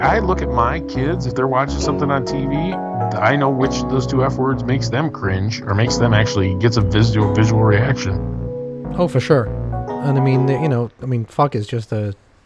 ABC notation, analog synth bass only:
X:1
M:4/4
L:1/16
Q:"Swing 16ths" 1/4=67
K:B
V:1 name="Analog synth bass" clef=bass
C,,4 B,,,2 z C,, F,,, G,,, G,,,2 z4 | B,,,4 A,,,2 z G,,, z A,,, A,,,2 z2 A,,,2 | B,,,4 A,,,2 z G,,, z A,,, A,,,2 z4 |]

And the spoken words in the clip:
I look at my kids if they're watching something on TV, I know which of those two f words makes them cringe or makes them actually gets a visual visual reaction. Oh, for sure. And I mean, you know, I mean, "fuck" is just a